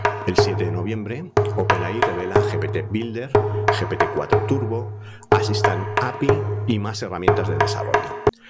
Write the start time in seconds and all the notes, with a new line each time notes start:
0.05 darbuka tek
0.22 darbuka ka
0.38 darbuka dum
1.37 darbuka dum
1.70 darbuka tek
2.02 darbuka tek
2.19 darbuka ka
2.36 darbuka dum
2.68 darbuka ka
3.02 darbuka ka
3.35 darbuka dum
3.68 darbuka tek
4.00 darbuka tek
4.17 darbuka ka
4.32 darbuka dum
5.32 darbuka dum
5.64 darbuka tek
5.97 darbuka tek
6.14 darbuka ka
6.29 darbuka dum
7.28 darbuka dum
7.60 darbuka tek
7.94 darbuka tek
8.11 darbuka ka